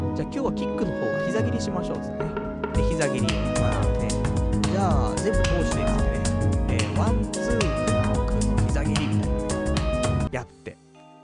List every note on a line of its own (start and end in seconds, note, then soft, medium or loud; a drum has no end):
0.00 0.56 G#3 medium
0.00 0.56 D#4 medium
0.00 0.31 B4 medium
0.00 0.56 B4 medium
0.00 0.54 A#5 medium
0.04 shaker soft
0.20 0.30 D#4 medium
0.31 shaker medium
0.47 0.57 G#3 medium
0.47 shaker soft
0.58 0.67 G#3 medium
0.58 2.72 C#4 medium
0.58 2.72 G#4 medium
0.58 0.83 B4 medium
0.58 2.72 D#5 medium
0.58 shaker soft
0.74 0.84 D#4 medium
0.85 0.94 F#4 medium
0.85 1.62 C#5 loud
0.85 shaker medium
1.01 shaker soft
1.12 1.27 D#3 medium
1.12 shaker soft
1.28 1.38 B3 loud
1.39 mid tom medium
1.39 shaker medium
1.55 1.66 G#3 medium
1.55 shaker soft
2.20 cross-stick medium
2.37 cross-stick medium
2.64 cross-stick medium
2.74 2.84 G#1 loud
2.74 2.84 G#3 medium
2.74 4.89 G#3 medium
2.74 4.89 D#4 medium
2.74 4.89 B4 medium
2.74 3.00 B4 medium
2.74 7.03 A#5 medium
2.74 kick loud
2.74 shaker soft
2.91 3.01 D#4 medium
2.91 shaker soft
3.02 3.11 F#4 medium
3.02 3.12 C#5 loud
3.02 closed hi-hat medium
3.02 shaker medium
3.18 3.49 G#1 medium
3.18 shaker soft
3.24 3.31 E5 medium
3.29 3.44 D#3 medium
3.29 3.85 D#5 loud
3.29 finger snap medium
3.29 kick loud
3.29 cajon slap medium
3.29 shaker soft
3.45 3.55 B3 medium
3.45 shaker soft
3.56 3.89 G#1 loud
3.56 cajon slap medium
3.56 closed hi-hat medium
3.56 mid tom medium
3.56 shaker medium
3.72 4.08 G#3 loud
3.72 cajon slap medium
3.72 shaker soft
3.83 4.64 B4 medium
3.83 kick loud
3.83 shaker soft
3.99 4.30 G#1 medium
3.99 shaker soft
4.10 4.25 B3 medium
4.10 closed hi-hat loud
4.10 shaker medium
4.25 4.36 D#4 medium
4.25 cajon bass medium
4.25 mid tom medium
4.25 shaker soft
4.37 kick loud
4.37 shaker soft
4.53 4.84 G#2 loud
4.53 4.63 D#4 medium
4.53 shaker soft
4.64 finger snap medium
4.64 cajon bass loud
4.64 closed hi-hat loud
4.64 shaker medium
4.80 4.90 G#3 medium
4.80 mid tom medium
4.80 shaker soft
4.91 5.01 F#1 loud
4.91 7.05 F#3 medium
4.91 5.00 G#3 medium
4.91 7.05 C#4 medium
4.91 7.05 G#4 medium
4.91 5.19 B4 medium
4.91 kick loud
4.91 shaker soft
5.07 5.17 D#4 medium
5.07 shaker soft
5.17 5.27 F#4 medium
5.17 5.74 C#5 loud
5.17 cajon bass medium
5.17 closed hi-hat medium
5.17 shaker medium
5.33 5.65 F#1 medium
5.33 shaker soft
5.44 5.60 D#3 medium
5.44 finger snap medium
5.44 kick loud
5.44 cajon slap medium
5.44 shaker soft
5.61 5.71 A#3 loud
5.61 shaker soft
5.71 6.05 F#1 loud
5.71 6.01 D#5 loud
5.71 cajon bass medium
5.71 cajon slap medium
5.71 closed hi-hat medium
5.71 mid tom medium
5.71 shaker medium
5.87 6.25 G#3 loud
5.87 cajon slap medium
5.87 shaker soft
5.99 6.80 C#5 medium
5.99 kick loud
5.99 shaker soft
6.14 6.46 F#1 medium
6.14 shaker soft
6.25 6.41 A#3 medium
6.25 cajon bass medium
6.25 closed hi-hat loud
6.25 shaker medium
6.41 6.52 D#4 medium
6.41 mid tom medium
6.41 shaker soft
6.52 kick loud
6.52 shaker soft
6.69 7.00 F#2 loud
6.69 6.79 D#4 medium
6.69 shaker soft
6.79 finger snap medium
6.79 closed hi-hat medium
6.79 mid tom medium
6.79 shaker medium
6.96 7.06 G#3 loud
6.96 cajon slap medium
6.96 shaker soft
7.07 7.17 G#1 loud
7.07 10.27 G#3 medium
7.07 7.16 G#3 medium
7.07 10.27 D#4 medium
7.07 9.21 B4 loud
7.07 7.20 B4 medium
7.07 9.21 A#5 medium
7.07 kick loud
7.07 shaker soft
7.23 7.33 D#4 medium
7.23 shaker soft
7.34 7.43 F#4 medium
7.34 7.62 C#5 loud
7.34 closed hi-hat medium
7.34 shaker medium
7.50 7.81 G#1 medium
7.50 shaker soft
7.61 7.76 D#3 medium
7.61 8.15 D#5 loud
7.61 finger snap medium
7.61 kick loud
7.61 cajon slap medium
7.61 shaker soft
7.77 7.88 B3 loud
7.77 shaker soft
7.87 8.21 G#1 loud
7.87 cajon slap medium
7.87 closed hi-hat medium
7.87 mid tom medium
7.87 shaker medium
8.04 8.41 G#3 medium
8.04 cajon slap medium
8.04 shaker soft
8.15 8.92 B4 medium
8.15 kick loud
8.15 shaker soft
8.31 8.62 G#1 medium
8.31 shaker soft
8.41 8.57 B3 medium
8.41 closed hi-hat medium
8.41 shaker medium
8.58 8.68 D#4 medium
8.58 cajon bass medium
8.58 mid tom medium
8.58 shaker soft
8.69 kick loud
8.69 shaker soft
8.85 9.16 G#2 loud
8.85 8.95 D#4 medium
8.85 shaker soft
8.96 finger snap medium
8.96 cajon bass loud
8.96 closed hi-hat medium
8.96 shaker medium
9.12 9.22 G#3 loud
9.12 mid tom medium
9.12 shaker soft
9.22 9.33 C#2 loud
9.22 10.27 C#3 medium
9.22 9.32 G#3 medium
9.22 9.52 B4 medium
9.22 kick loud
9.22 shaker soft
9.39 9.49 D#4 medium
9.39 shaker soft
9.50 9.59 F#4 medium
9.50 9.76 C#5 loud
9.50 cajon bass medium
9.50 closed hi-hat medium
9.50 shaker medium
9.66 9.97 C#2 medium
9.66 shaker soft
9.77 9.92 D#3 medium
9.77 10.27 D#5 loud
9.77 finger snap medium
9.77 kick loud
9.77 cajon slap medium
9.77 shaker soft
9.93 10.03 B3 medium
9.93 shaker soft
10.03 10.27 C#2 loud
10.03 cajon bass medium
10.03 cajon slap medium
10.03 closed hi-hat medium
10.03 mid tom medium
10.03 shaker medium
10.20 10.27 G#3 loud
10.20 cajon slap medium
10.20 shaker soft